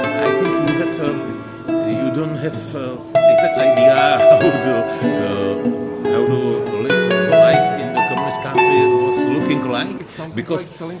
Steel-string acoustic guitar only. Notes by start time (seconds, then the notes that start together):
0.03 A2
0.65 E3
1.07 C#4
1.28 A2
1.68 E4
1.91 E3 C#4
2.53 A2
3.15 E3
3.56 G4
3.77 A2
4.17 E4
4.40 E3 C#4
5.01 E3 B3 D4 G#4
5.65 B3
6.05 G#4
6.26 B2
6.66 G#4
6.89 F#3
7.29 E3
7.52 D3
8.14 F#3
8.55 F#4
8.76 A2
9.17 D4
9.40 F#3 C4